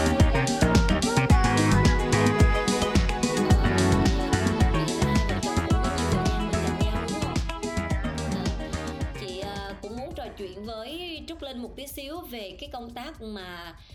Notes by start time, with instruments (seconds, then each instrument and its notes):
Already playing: analog synth pad D#3 A#3 C#4 A#4, violin section C#4 G4
0.06 closed hi-hat, high conga, cabasa
0.20 slap bass D#2, clean electric guitar D#4, kick, closed hi-hat, cabasa
0.34 slap bass C3, clean electric guitar A#4, cabasa
0.47 open hi-hat, high conga
0.61 slap bass A#1, clean electric guitar D#4, flute A#4, closed hi-hat, cabasa
0.75 finger snap, kick, snare, closed hi-hat, cabasa
0.89 slap bass D#2, clean electric guitar D#4, finger snap, low conga, cabasa
1.02 clean electric guitar G4, flute A#4, muted slap bass stroke, open hi-hat, high conga
1.16 slap bass C3, clean electric guitar G4, closed hi-hat, cabasa
1.29 analog synth pad D#3 G#3 B3 F#4, violin section G#3 F#4 B4, flute F#4, clean electric guitar G#4, muted slap bass stroke, kick, closed hi-hat, cabasa
1.43 slap bass G#2, clean electric guitar G#5, open hi-hat, high conga, cabasa
1.57 clean electric guitar D#4, open hi-hat
1.72 slap bass G#1, flute B4, closed hi-hat, low conga, cabasa
1.85 clean electric guitar G#4, kick, snare, closed hi-hat, high conga, cabasa
1.99 clean electric guitar G#4, cabasa
2.12 slap bass G#2, analog synth pad D#3 G#3 B3 G#4, flute G#4, clean electric guitar G#5, open hi-hat
2.26 closed hi-hat, high conga, cabasa
2.39 clean electric guitar G#4, kick, closed hi-hat, cabasa
2.54 clean electric guitar D#5, cabasa
2.67 open hi-hat, high conga, low conga
2.81 clean electric guitar D#5, muted slap bass stroke, closed hi-hat, cabasa
2.95 slap bass F#2, finger snap, kick, snare, closed hi-hat, cabasa
3.08 analog synth pad D#3 G#3 B3 F#4, clean electric guitar G#4, finger snap, cabasa
3.23 clean electric guitar B4, open hi-hat, high conga
3.37 clean electric guitar G#4, closed hi-hat, low conga, cabasa
3.49 analog synth pad E3 A3 C#4 F#4, violin section E4 A4, clean electric guitar F#4, muted slap bass stroke, kick, closed hi-hat, cabasa
3.64 slap bass F#2, clean electric guitar F#5, high conga, cabasa
3.77 clean electric guitar C#4, open hi-hat
3.92 slap bass F#1, closed hi-hat, low conga, cabasa
4.05 clean electric guitar F#4, kick, snare, closed hi-hat, high conga, cabasa
4.19 clean electric guitar F#4, cabasa
4.32 slap bass F#2, analog synth pad E3 A3 C#4 G#4, clean electric guitar F#5, open hi-hat
4.46 closed hi-hat, high conga, cabasa
4.60 slap bass F#2, clean electric guitar F#4, kick, closed hi-hat, cabasa
4.74 slap bass D#3, clean electric guitar C#5, cabasa
4.88 open hi-hat, high conga
5.01 slap bass C#2, clean electric guitar F#4, flute B4, closed hi-hat, cabasa
5.15 finger snap, kick, snare, closed hi-hat, cabasa
5.29 slap bass F#2, clean electric guitar F#4, finger snap, low conga, cabasa
5.42 flute G#4, clean electric guitar G#4, violin section G#4, muted slap bass stroke, open hi-hat, high conga
5.56 slap bass E2, clean electric guitar G#4, closed hi-hat, cabasa
5.69 analog synth pad E3 G#3 F#4, clean electric guitar E4, flute F#4, muted slap bass stroke, kick, closed hi-hat, cabasa
5.84 slap bass E2, clean electric guitar E5, open hi-hat, high conga, cabasa
5.98 clean electric guitar B3, open hi-hat
6.11 slap bass E1, flute F#4, closed hi-hat, low conga, cabasa
6.25 clean electric guitar E4, kick, snare, closed hi-hat, high conga, cabasa
6.39 clean electric guitar E4, cabasa
6.53 slap bass E2, analog synth pad E3 G#3 D#4 G#4, clean electric guitar E5, open hi-hat
6.67 closed hi-hat, high conga, cabasa
6.81 clean electric guitar E4, kick, closed hi-hat, cabasa
6.94 slap bass E2, clean electric guitar B4, cabasa
7.08 flute G#4, open hi-hat, high conga, low conga
7.22 slap bass E1, clean electric guitar E4, flute G#4, closed hi-hat, cabasa
7.36 finger snap, kick, snare, closed hi-hat, cabasa
7.49 clean electric guitar E4, finger snap, cabasa
7.62 flute E4, clean electric guitar G#4, muted slap bass stroke, open hi-hat, high conga
7.76 slap bass E2, clean electric guitar G#4, closed hi-hat, low conga, cabasa
7.89 analog synth pad D#3 A#3 C#4 G4, violin section C#4 G4, clean electric guitar D#4, muted slap bass stroke, kick, closed hi-hat, cabasa
8.04 slap bass D#2, clean electric guitar D#5, high conga, cabasa
8.18 clean electric guitar A#3, open hi-hat
8.31 slap bass A#1, closed hi-hat, low conga, cabasa
8.45 clean electric guitar D#4, kick, snare, closed hi-hat, high conga, cabasa
8.60 clean electric guitar D#4, cabasa
8.73 slap bass D#2, analog synth pad D#3 A#3 C#4 A#4, clean electric guitar D#5, open hi-hat
8.87 closed hi-hat, high conga, cabasa
9.00 slap bass D#2, clean electric guitar D#4, kick, closed hi-hat, cabasa
9.14 slap bass C3, clean electric guitar A#4, cabasa
9.28 open hi-hat, high conga
9.42 slap bass A#1, clean electric guitar D#4, flute A#4, closed hi-hat, cabasa
9.56 finger snap, kick, snare, closed hi-hat, cabasa
9.69 slap bass D#2, clean electric guitar D#4, finger snap, low conga, cabasa
9.83 clean electric guitar G4, flute A#4, muted slap bass stroke, open hi-hat, high conga
9.97 slap bass C3, clean electric guitar G4, closed hi-hat, cabasa
10.10 analog synth pad D#3 G#3 B3 F#4, violin section G#3 F#4 B4, flute F#4, clean electric guitar G#4, kick, closed hi-hat, cabasa
10.25 slap bass G#2, clean electric guitar G#5, open hi-hat, high conga, cabasa
10.38 clean electric guitar D#4, open hi-hat
10.52 slap bass G#1, flute B4, closed hi-hat, low conga, cabasa
10.65 clean electric guitar G#4, kick, snare, closed hi-hat, high conga, cabasa
10.80 clean electric guitar G#4, snare, cabasa
10.93 slap bass G#2, analog synth pad D#3 G#3 B3 G#4, flute G#4, clean electric guitar G#5, open hi-hat
11.07 closed hi-hat, high conga, cabasa
11.20 clean electric guitar G#4, kick, closed hi-hat, cabasa
11.34 slap bass G#2, clean electric guitar D#5, cabasa
11.48 open hi-hat, high conga, low conga
11.62 slap bass G#2, clean electric guitar G#4, closed hi-hat, cabasa
11.76 finger snap, kick, snare, closed hi-hat, cabasa
11.89 slap bass D#2, clean electric guitar G#4, finger snap, cabasa
12.03 clean electric guitar C#5, muted slap bass stroke, open hi-hat, high conga
12.17 slap bass G#1, clean electric guitar C#5, closed hi-hat, low conga, cabasa